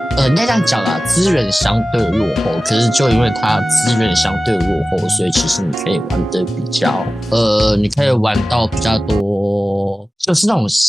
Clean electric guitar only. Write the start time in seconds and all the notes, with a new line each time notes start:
0.85 G#3 C#4 F4 C5
2.36 G#3 C#4 F4 C5
3.85 F#3 C#4 F4 A#4
5.35 F#3 C#4 F4 A#4
6.85 G#3 C#4 F4 C5
8.34 G#3 C#4 F4 C5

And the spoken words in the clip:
呃，应该这样讲啦，资源相对落后，可是就因为它资源相对落后，所以其实你可以玩的比较，呃，你可以玩到比较多，就是那种